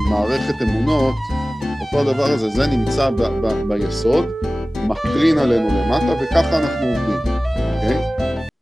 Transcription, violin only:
0.07 B5
0.25 A5
0.56 A5
0.87 C6
1.19 B5
1.63 A5
1.82 G5
2.12 F5
2.43 G5
4.95 D5
5.39 E5
5.57 G#5
6.19 A5
6.32 G5
6.50 F5
6.82 E5
6.96 D5
7.27 D5
7.45 E5
7.75 G5
8.19 E5
8.38 A5

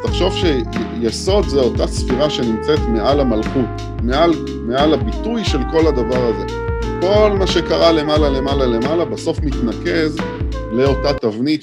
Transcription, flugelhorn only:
Already playing: B4
0.11 G#4
0.65 F4
2.12 G#4
2.46 A4
2.80 G#4
3.13 G4
3.34 F4
4.82 G#4
5.03 F4
5.16 D#4
5.37 F4
5.49 G4
5.83 A4
6.50 A#4
6.84 A4
7.17 G4
7.38 A4
7.51 A#4
7.84 A4
8.06 G4
8.19 B4
8.53 A4
10.21 B4
10.55 C5

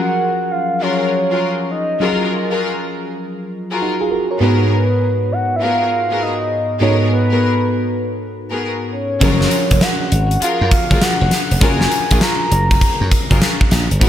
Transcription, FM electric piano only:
Already playing: F3 F#3 C#4 G#4 A#4
2.00 F#3 C#4 F4 G#4 A#4
3.82 D#4 F#4
4.01 F4 G#4
4.11 F#4 A#4
4.31 A#4 C#5
4.40 G#2 B3 D#4 F#4 B4
6.81 G#2 B3 D#4 F#4 A4
6.89 B4
9.20 F3 C#4 G#4 A#4
11.60 C#4 F4 G#4 A#4
14.00 B3 D#4 F#4 B4

